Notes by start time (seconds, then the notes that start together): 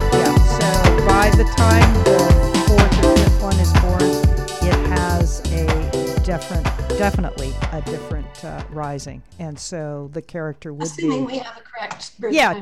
Already playing: D5 F#5 A5 B5
0.01 G1 A4, tambourine
0.12 B3 F#4 A4, open hi-hat, high conga
0.25 D4, closed hi-hat, tambourine, high bongo, high conga
0.37 G1, kick, closed hi-hat, tambourine
0.50 tambourine, high conga
0.61 E3, open hi-hat
0.74 D1, closed hi-hat, tambourine, high bongo
0.84 B3 E4 F#4 A4, kick, clap, closed hi-hat, tambourine
0.98 D1, cross-stick, tambourine, high conga
1.09 E4, cross-stick, open hi-hat, high bongo, low conga
1.22 G1, closed hi-hat, tambourine
1.32 E4 C5 E5 G5, kick, closed hi-hat, tambourine
1.46 tambourine
1.57 F2, open hi-hat, high bongo, low conga
1.71 E4, closed hi-hat, tambourine
1.82 kick, clap, closed hi-hat, tambourine
1.94 F2 A4, tambourine, high bongo
2.06 E4 G4 C5, cross-stick, clap, open hi-hat, high conga
2.19 D4, closed hi-hat, tambourine, high conga
2.30 D2 G5 A5, kick, clap, closed hi-hat, tambourine
2.43 tambourine, high bongo, high conga, low conga
2.54 E4, snare, open hi-hat
2.67 C2, kick, closed hi-hat, tambourine
2.79 F#4, kick, snare, clap, closed hi-hat, tambourine, high bongo
2.91 A1, snare, tambourine, high conga
3.03 D4 E4 G4 C5, open hi-hat
3.16 D2, snare, open hi-hat, tambourine
3.27 D5 F#5 A5, kick
3.40 tambourine, high bongo
3.51 E2, open hi-hat, low conga
3.64 tambourine
3.75 kick, clap, tambourine, high bongo
3.89 E2, tambourine
3.99 D4 F#4 G4 A4, clap, open hi-hat, high conga
4.13 tambourine, high conga
4.23 E2, kick, tambourine, high bongo
4.37 tambourine, high conga
4.48 open hi-hat
4.61 D2, tambourine, high bongo
4.72 D4 F#4 G4 A4, kick, clap, tambourine
4.85 D2, cross-stick, tambourine, high conga
4.96 cross-stick, open hi-hat, low conga
5.09 E2, tambourine, high bongo
5.20 C4 E5 G5 B5, kick, tambourine
5.34 tambourine
5.44 D2, open hi-hat, high bongo, low conga
5.57 tambourine
5.69 kick, clap, tambourine
5.82 D2, tambourine
5.93 C4 E4 G4 B4, open hi-hat, high bongo, high conga
6.07 tambourine, high conga
6.17 D2, kick, tambourine
6.30 tambourine, high bongo, high conga
6.42 open hi-hat
6.55 C2, kick, tambourine
6.66 kick, clap, tambourine
6.79 C2, cross-stick, tambourine, high bongo, high conga
6.90 C4 E4 G4 B4, cross-stick, open hi-hat
7.03 D2, open hi-hat, tambourine
7.14 D5 F#5 A5, kick, high bongo
7.38 G1, open hi-hat, low conga
7.62 kick, clap, high bongo
7.76 G1
7.86 B3 F#4 A4, clap, open hi-hat, high conga
8.00 high bongo, high conga
8.11 G1, kick
8.23 high conga
8.35 open hi-hat
8.48 D1, high bongo
8.59 B3 F#4 A4, kick, clap
8.72 D1, cross-stick, high conga
8.83 cross-stick, open hi-hat, high bongo, low conga
8.96 G1
9.07 E5 G5 C6, kick
9.32 F2, open hi-hat, high bongo, low conga
9.56 kick, clap
9.69 F2, high bongo
9.80 E4 G4 A4, open hi-hat, high conga
9.93 high conga
10.04 F2, kick
10.18 high bongo, high conga
10.29 open hi-hat
10.42 C2, kick
10.53 kick, clap, high bongo
10.66 C2, cross-stick, high conga
10.77 E4 G4 D5, cross-stick, open hi-hat
10.90 F2, open hi-hat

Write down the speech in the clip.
Yeah. So by the time the fourth or fifth one is born, it has a different, definitely a different uh, rising, and so the character would be Assuming be. we have a correct. yeah, time.